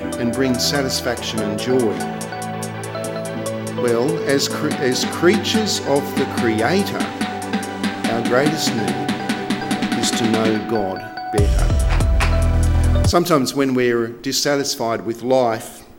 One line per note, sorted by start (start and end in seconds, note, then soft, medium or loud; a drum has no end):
0.00 1.14 E2 medium
0.00 1.19 E3 medium
0.00 4.67 E3 medium
0.00 0.03 B3 medium
0.00 1.15 B3 medium
0.00 0.04 D4 medium
0.00 1.16 D4 medium
0.00 0.10 E4 medium
0.00 0.05 G4 medium
0.00 4.67 G4 medium
0.00 0.10 B4 medium
0.00 1.14 D5 medium
0.00 0.10 D5 medium
0.00 1.14 F#5 medium
0.00 0.10 F#5 medium
0.00 0.10 G5 loud
0.00 riser medium
0.05 1.17 G4 medium
0.12 0.31 E4 medium
0.12 0.31 B4 medium
0.12 0.33 D5 medium
0.12 0.31 D5 medium
0.12 0.31 F#5 medium
0.12 0.31 G5 loud
0.12 closed hi-hat medium
0.33 0.52 E4 medium
0.33 0.52 B4 medium
0.33 0.52 D5 medium
0.33 0.52 F#5 medium
0.33 0.52 G5 medium
0.33 closed hi-hat medium
0.45 0.66 E5 medium
0.54 0.73 E4 medium
0.54 0.73 B4 medium
0.54 0.73 D5 medium
0.54 0.73 F#5 medium
0.54 0.73 G5 loud
0.54 closed hi-hat medium
0.75 0.84 E4 medium
0.75 0.84 B4 medium
0.75 1.30 D5 loud
0.75 0.84 D5 medium
0.75 0.84 F#5 medium
0.75 0.84 G5 medium
0.75 closed hi-hat medium
0.86 1.05 E4 medium
0.86 1.05 B4 medium
0.86 1.05 D5 medium
0.86 1.05 F#5 medium
0.86 1.04 G5 medium
0.96 closed hi-hat medium
1.07 1.15 E4 medium
1.07 1.14 B4 medium
1.07 1.15 D5 medium
1.07 1.15 F#5 medium
1.07 1.14 G5 loud
1.17 4.67 A2 medium
1.17 1.35 A3 medium
1.17 1.35 G4 medium
1.17 8.00 B4 medium
1.17 1.35 B4 medium
1.17 4.67 C#5 medium
1.17 1.35 C#5 medium
1.17 1.35 A5 loud
1.17 closed hi-hat medium
1.37 1.66 A3 medium
1.37 1.52 A3 medium
1.37 1.67 E4 medium
1.37 1.52 G4 medium
1.37 1.67 G4 medium
1.37 1.52 B4 medium
1.37 1.52 C#5 medium
1.37 1.68 C#5 medium
1.37 1.59 E5 loud
1.37 1.52 A5 medium
1.37 closed hi-hat medium
1.59 1.67 A3 loud
1.59 1.67 G4 medium
1.59 1.67 B4 medium
1.59 1.67 C#5 medium
1.59 1.67 G5 loud
1.59 closed hi-hat medium
1.68 3.01 A3 medium
1.68 1.77 A3 medium
1.68 3.02 E4 medium
1.68 1.77 G4 medium
1.68 3.02 G4 medium
1.68 1.77 B4 medium
1.68 1.77 C#5 medium
1.68 3.03 C#5 medium
1.68 1.91 F#5 medium
1.68 1.77 B5 loud
1.79 1.98 A3 medium
1.79 1.98 G4 medium
1.79 1.98 B4 medium
1.79 1.98 C#5 medium
1.79 1.98 B5 loud
1.79 closed hi-hat medium
2.00 2.19 A3 medium
2.00 2.19 G4 medium
2.00 2.19 B4 medium
2.00 2.19 C#5 medium
2.00 2.21 F#5 medium
2.00 2.19 A5 medium
2.00 closed hi-hat medium
2.21 2.40 A3 medium
2.21 2.40 G4 medium
2.21 2.40 B4 medium
2.21 2.40 C#5 medium
2.21 2.40 A5 loud
2.21 closed hi-hat medium
2.32 2.53 F#5 loud
2.42 2.50 A3 medium
2.42 2.50 G4 medium
2.42 2.50 B4 medium
2.42 2.50 C#5 medium
2.42 2.50 B5 medium
2.42 closed hi-hat medium
2.53 2.71 A3 medium
2.53 2.71 G4 medium
2.53 2.71 B4 medium
2.53 2.71 C#5 medium
2.53 2.71 A5 medium
2.63 closed hi-hat medium
2.74 2.81 A3 medium
2.74 2.81 G4 medium
2.74 2.81 B4 medium
2.74 2.81 C#5 medium
2.74 2.81 G5 loud
2.83 3.02 A3 medium
2.83 3.02 G4 medium
2.83 3.02 B4 medium
2.83 3.02 C#5 medium
2.83 3.02 A5 loud
2.83 closed hi-hat medium
2.95 3.08 E5 medium
3.04 3.33 A3 medium
3.04 3.19 A3 medium
3.04 3.34 E4 medium
3.04 3.19 G4 medium
3.04 3.34 G4 medium
3.04 3.19 B4 medium
3.04 3.19 C#5 medium
3.04 3.34 C#5 medium
3.04 3.19 A5 medium
3.04 closed hi-hat medium
3.16 3.37 E5 loud
3.25 3.34 A3 medium
3.25 3.34 G4 medium
3.25 3.34 B4 medium
3.25 3.34 C#5 medium
3.25 3.34 G5 loud
3.25 closed hi-hat medium
3.35 4.47 A3 medium
3.35 3.44 A3 medium
3.35 4.48 E4 medium
3.35 3.44 G4 medium
3.35 4.49 G4 medium
3.35 3.44 B4 medium
3.35 3.44 C#5 medium
3.35 3.44 B5 loud
3.39 4.49 C#5 medium
3.46 3.65 A3 medium
3.46 3.65 G4 medium
3.46 3.65 B4 medium
3.46 3.65 C#5 medium
3.46 3.67 C#5 medium
3.46 3.65 B5 loud
3.46 closed hi-hat medium
3.67 3.85 A3 medium
3.67 3.85 G4 medium
3.67 3.85 B4 medium
3.67 3.85 C#5 medium
3.67 3.85 A5 medium
3.67 closed hi-hat medium
3.78 3.99 B4 loud
3.88 4.06 A3 medium
3.88 4.06 G4 medium
3.88 4.06 B4 medium
3.88 4.06 C#5 medium
3.88 4.06 A5 loud
3.88 closed hi-hat medium
4.08 4.17 A3 medium
4.08 4.17 G4 medium
4.08 4.63 A4 loud
4.08 4.17 B4 medium
4.08 4.17 C#5 medium
4.08 4.17 G5 medium
4.08 closed hi-hat medium
4.20 4.28 A3 medium
4.20 4.28 G4 medium
4.20 4.28 B4 medium
4.20 4.28 C#5 medium
4.20 4.28 C#6 medium
4.29 4.44 A3 medium
4.29 4.44 G4 medium
4.29 4.44 B4 medium
4.29 4.44 C#5 medium
4.29 4.44 C#6 medium
4.29 closed hi-hat medium
4.49 4.68 A3 medium
4.49 4.69 A3 medium
4.49 4.69 E4 medium
4.49 4.69 G4 medium
4.49 4.69 B4 medium
4.49 4.69 C#5 medium
4.49 4.69 B5 medium
4.49 closed hi-hat medium
4.71 8.01 G2 medium
4.71 10.50 G3 medium
4.71 4.86 G3 medium
4.71 4.81 D4 medium
4.71 8.01 F#4 medium
4.71 4.86 G4 medium
4.71 10.50 A4 medium
4.71 4.86 B4 medium
4.71 4.92 F#5 medium
4.71 4.86 F#5 medium
4.71 4.86 A5 medium
4.71 snare soft
4.71 closed hi-hat medium
4.82 4.86 G4 loud
4.92 5.00 G3 medium
4.92 5.02 D4 medium
4.92 5.01 G4 medium
4.92 5.01 B4 medium
4.92 5.00 F#5 medium
4.92 5.00 A5 medium
4.92 closed hi-hat medium
5.03 5.11 G3 medium
5.03 5.11 G4 medium
5.03 5.07 A4 medium
5.03 5.10 B4 medium
5.03 5.11 F#5 medium
5.03 5.24 G5 medium
5.03 5.11 B5 medium
5.03 snare soft
5.13 5.31 G3 medium
5.13 5.19 D4 medium
5.13 5.31 G4 medium
5.13 5.31 B4 medium
5.13 5.31 F#5 medium
5.13 5.31 B5 medium
5.13 closed hi-hat medium
5.24 5.30 G4 medium
5.33 5.52 G3 medium
5.33 5.40 D4 medium
5.33 5.52 G4 medium
5.33 5.52 B4 medium
5.33 5.52 F#5 medium
5.33 5.53 G5 medium
5.33 5.52 A5 medium
5.33 snare medium
5.33 closed hi-hat medium
5.45 5.50 D4 medium
5.54 5.69 G3 medium
5.54 5.64 D4 medium
5.54 5.69 G4 medium
5.54 5.69 B4 medium
5.54 5.75 F#5 medium
5.54 5.69 F#5 medium
5.54 5.69 A5 medium
5.54 snare soft
5.54 closed hi-hat medium
5.66 5.69 G4 loud
5.75 5.84 G3 loud
5.75 5.85 D4 medium
5.75 5.84 G4 medium
5.75 5.84 B4 medium
5.75 5.84 F#5 medium
5.75 5.84 A5 loud
5.75 closed hi-hat medium
5.86 5.94 G3 medium
5.86 5.94 G4 medium
5.86 5.90 A4 medium
5.86 5.94 B4 medium
5.86 5.94 F#5 medium
5.86 6.07 G5 medium
5.86 5.94 B5 medium
5.96 6.15 G3 medium
5.96 6.03 D4 medium
5.96 6.14 G4 medium
5.96 6.15 B4 medium
5.96 6.15 F#5 medium
5.96 6.15 B5 loud
5.96 closed hi-hat medium
6.07 6.13 G4 medium
6.17 6.35 G3 medium
6.17 6.24 D4 medium
6.17 6.35 G4 medium
6.17 6.35 B4 medium
6.17 6.35 F#5 medium
6.17 6.36 G5 medium
6.17 6.35 A5 medium
6.17 snare medium
6.17 closed hi-hat medium
6.28 6.34 D4 medium
6.37 6.52 G3 medium
6.37 6.48 D4 medium
6.37 6.52 G4 medium
6.37 6.52 B4 medium
6.37 6.59 F#5 medium
6.37 6.52 F#5 medium
6.37 6.52 A5 medium
6.37 snare medium
6.37 closed hi-hat medium
6.49 6.52 G4 loud
6.58 6.67 G3 medium
6.58 6.69 D4 medium
6.58 6.67 G4 medium
6.58 6.67 B4 medium
6.58 6.67 F#5 medium
6.58 6.67 A5 loud
6.58 closed hi-hat medium
6.69 6.77 G3 medium
6.69 6.77 G4 medium
6.69 6.73 A4 loud
6.69 6.77 B4 medium
6.69 6.77 F#5 medium
6.69 6.91 G5 medium
6.69 6.77 B5 loud
6.79 6.98 G3 medium
6.79 6.86 D4 medium
6.79 6.98 G4 medium
6.79 6.98 B4 medium
6.79 6.98 F#5 medium
6.79 6.98 B5 loud
6.79 closed hi-hat medium
6.91 6.96 G4 medium
7.00 7.19 G3 medium
7.00 7.07 D4 medium
7.00 7.19 G4 medium
7.00 7.19 B4 medium
7.00 7.19 F#5 medium
7.00 7.19 G5 medium
7.00 7.19 A5 medium
7.00 snare medium
7.00 closed hi-hat medium
7.12 7.17 D4 medium
7.21 7.36 G3 medium
7.21 7.31 D4 medium
7.21 7.36 G4 medium
7.21 7.36 B4 medium
7.21 7.42 F#5 medium
7.21 7.36 F#5 medium
7.21 7.36 A5 medium
7.21 snare medium
7.21 closed hi-hat medium
7.32 7.36 G4 loud
7.42 7.50 G3 loud
7.42 7.52 D4 medium
7.42 7.50 G4 medium
7.42 7.50 B4 medium
7.42 7.50 F#5 medium
7.42 7.50 A5 loud
7.42 closed hi-hat medium
7.53 7.60 G3 medium
7.53 7.60 G4 medium
7.53 7.57 A4 medium
7.53 7.60 B4 medium
7.53 7.60 F#5 medium
7.53 7.74 G5 medium
7.53 7.60 B5 medium
7.53 snare medium
7.63 7.81 G3 medium
7.63 7.69 D4 medium
7.63 7.81 G4 medium
7.63 7.81 B4 medium
7.63 7.81 F#5 medium
7.63 7.81 B5 loud
7.63 closed hi-hat medium
7.74 7.80 G4 medium
7.83 8.02 G3 medium
7.83 7.90 D4 medium
7.83 8.02 G4 medium
7.83 8.02 B4 medium
7.83 8.02 F#5 medium
7.83 8.03 G5 loud
7.83 8.02 A5 medium
7.83 snare medium
7.83 closed hi-hat medium
7.95 8.00 D4 medium
8.04 10.52 C3 medium
8.04 8.19 G3 medium
8.04 8.14 D4 medium
8.04 10.52 E4 medium
8.04 8.19 G4 medium
8.04 8.19 B4 medium
8.04 10.52 D5 medium
8.04 8.19 F#5 medium
8.04 8.25 F#5 loud
8.04 8.19 A5 medium
8.04 snare medium
8.04 closed hi-hat medium
8.16 8.19 G4 loud
8.25 8.34 G3 medium
8.25 8.35 D4 medium
8.25 8.34 G4 medium
8.25 8.34 B4 medium
8.25 8.34 F#5 medium
8.25 8.34 A5 loud
8.25 snare medium
8.25 closed hi-hat medium
8.36 8.44 G3 medium
8.36 8.44 G4 medium
8.36 8.40 A4 loud
8.36 8.44 B4 medium
8.36 8.44 F#5 medium
8.36 8.44 G5 medium
8.36 8.44 B5 loud
8.46 8.61 G3 medium
8.46 8.56 D4 medium
8.46 8.61 G4 medium
8.46 8.61 B4 medium
8.46 8.67 F#5 medium
8.46 8.61 F#5 medium
8.46 8.61 A5 medium
8.46 snare medium
8.46 closed hi-hat medium
8.57 8.61 G4 loud
8.67 8.75 G3 medium
8.67 8.77 D4 medium
8.67 8.75 G4 medium
8.67 8.75 B4 medium
8.67 8.75 F#5 medium
8.67 8.75 A5 loud
8.67 snare medium
8.67 closed hi-hat medium
8.78 8.85 G3 medium
8.78 8.85 G4 medium
8.78 8.82 A4 loud
8.78 8.85 B4 medium
8.78 8.85 F#5 medium
8.78 8.86 G5 loud
8.78 8.85 B5 loud
8.87 9.02 G3 medium
8.87 8.98 D4 medium
8.87 9.02 G4 medium
8.87 9.02 B4 medium
8.87 9.02 F#5 medium
8.87 9.09 F#5 loud
8.87 9.02 A5 medium
8.87 snare medium
8.87 closed hi-hat medium
8.99 9.02 G4 loud
9.08 9.17 G3 loud
9.08 9.19 D4 medium
9.08 9.17 G4 medium
9.08 9.17 B4 medium
9.08 9.17 F#5 medium
9.08 9.17 A5 loud
9.08 snare medium
9.08 closed hi-hat medium
9.20 9.27 G3 medium
9.20 9.27 G4 medium
9.20 9.23 A4 loud
9.20 9.27 B4 medium
9.20 9.27 F#5 medium
9.20 9.28 G5 medium
9.20 9.27 B5 medium
9.29 9.44 G3 medium
9.29 9.39 D4 medium
9.29 9.44 G4 medium
9.29 9.44 B4 medium
9.29 9.44 F#5 medium
9.29 9.50 F#5 loud
9.29 9.44 A5 medium
9.29 snare medium
9.29 closed hi-hat medium
9.41 9.44 G4 loud
9.50 9.59 G3 loud
9.50 9.60 D4 medium
9.50 9.59 G4 medium
9.50 9.59 B4 medium
9.50 9.59 F#5 medium
9.50 9.59 A5 loud
9.50 snare medium
9.50 closed hi-hat medium
9.61 9.69 G3 medium
9.61 9.69 G4 medium
9.61 9.65 A4 loud
9.61 9.69 B4 medium
9.61 9.69 F#5 medium
9.61 9.69 G5 loud
9.61 9.69 B5 loud
9.71 9.86 G3 medium
9.71 9.81 D4 medium
9.71 9.86 G4 medium
9.71 9.86 B4 medium
9.71 9.86 F#5 medium
9.71 9.90 F#5 loud
9.71 9.86 A5 medium
9.71 snare loud
9.71 closed hi-hat medium
9.82 9.86 G4 loud
9.82 snare medium
9.92 10.06 G3 medium
9.92 10.02 D4 medium
9.92 10.07 G4 medium
9.92 10.06 B4 medium
9.92 10.06 F#5 medium
9.92 10.11 F#5 loud
9.92 10.06 A5 medium
9.92 snare medium
9.92 closed hi-hat medium
10.03 10.07 G4 loud
10.03 snare medium
10.13 10.27 G3 medium
10.13 10.23 D4 medium
10.13 10.27 G4 medium
10.13 10.27 B4 medium
10.13 10.32 F#5 loud
10.13 10.27 F#5 medium
10.13 10.27 A5 medium
10.13 snare loud
10.13 closed hi-hat medium
10.24 10.27 G4 loud
10.24 snare medium
10.34 10.48 G3 medium
10.34 10.44 D4 medium
10.34 10.48 G4 medium
10.34 10.48 B4 medium
10.34 10.53 F#5 medium
10.34 10.48 F#5 medium
10.34 10.48 A5 medium
10.34 snare loud
10.34 closed hi-hat medium
10.45 10.48 G4 loud
10.45 snare medium
10.54 10.74 F#5 loud
10.54 swell medium
10.75 10.95 F#5 loud
10.96 11.15 F#5 loud
11.17 11.36 F#5 loud
11.38 11.57 E1 loud
11.38 13.12 E3 medium
11.38 13.12 B3 medium
11.38 13.12 D4 medium
11.38 11.52 E4 medium
11.38 13.12 F#4 medium
11.38 13.12 G4 medium
11.38 11.53 B4 medium
11.38 11.53 D5 medium
11.38 11.59 D5 loud
11.38 11.53 F#5 medium
11.38 11.53 G5 medium
11.38 kick loud
11.38 closed hi-hat medium
11.38 crash loud
11.38 impact medium
11.59 11.68 E1 loud
11.59 11.67 E4 loud
11.59 11.67 B4 medium
11.59 11.67 D5 medium
11.59 11.67 F#5 medium
11.59 11.67 G5 loud
11.59 closed hi-hat medium
11.70 11.78 E1 loud
11.70 11.77 E4 medium
11.70 11.77 B4 medium
11.70 11.77 D5 medium
11.70 11.91 E5 medium
11.70 11.77 F#5 medium
11.70 11.77 G5 loud
11.70 kick medium
11.79 11.98 E1 loud
11.79 11.98 E4 medium
11.79 11.98 B4 medium
11.79 11.98 D5 medium
11.79 11.98 F#5 medium
11.79 11.98 G5 loud
11.79 closed hi-hat medium
11.91 clap soft
12.00 12.19 E1 loud
12.00 12.19 E4 medium
12.00 12.19 B4 medium
12.00 12.19 D5 medium
12.00 12.21 E5 medium
12.00 12.19 F#5 medium
12.00 12.19 G5 loud
12.00 kick loud
12.00 closed hi-hat medium
12.21 12.40 E1 medium
12.21 12.40 E4 medium
12.21 12.40 B4 medium
12.21 12.40 D5 medium
12.21 12.40 F#5 medium
12.21 12.40 G5 loud
12.21 clap loud
12.21 closed hi-hat medium
12.33 12.53 E5 loud
12.42 12.51 E1 loud
12.42 12.50 E4 medium
12.42 12.50 B4 medium
12.42 12.50 D5 medium
12.42 12.50 F#5 medium
12.42 12.50 G5 medium
12.42 closed hi-hat medium
12.53 12.72 E1 medium
12.53 12.71 E4 medium
12.53 12.71 B4 medium
12.53 12.71 D5 medium
12.53 12.71 F#5 medium
12.53 12.71 G5 medium
12.63 closed hi-hat medium
12.74 12.82 E1 medium
12.74 12.81 E4 medium
12.74 12.81 B4 medium
12.74 12.81 D5 medium
12.74 12.81 F#5 medium
12.74 12.81 G5 loud
12.83 13.02 E1 medium
12.83 13.02 E4 medium
12.83 13.02 B4 medium
12.83 13.02 D5 medium
12.83 13.02 F#5 medium
12.83 13.02 G5 loud
12.83 closed hi-hat medium
12.95 13.08 D5 medium
13.04 13.12 E1 loud
13.04 13.12 E4 medium
13.04 13.12 B4 medium
13.04 13.12 D5 medium
13.04 kick loud
13.04 closed hi-hat medium